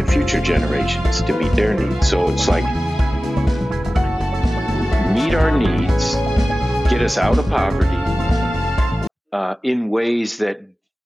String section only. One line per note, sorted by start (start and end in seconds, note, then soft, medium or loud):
0.00 1.98 C#4 medium
0.08 2.00 F3 medium
0.08 2.00 F4 medium
2.03 3.94 C#3 medium
2.03 3.94 B3 medium
2.03 3.94 E4 medium
3.95 5.87 E3 medium
3.95 9.07 C#4 medium
3.95 5.87 F#4 medium
5.88 7.79 C#3 medium
5.88 7.79 G#4 medium
7.81 9.07 F5 medium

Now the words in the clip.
of future generations to meet their needs. So it's like meet our needs get us out of poverty uh, in ways that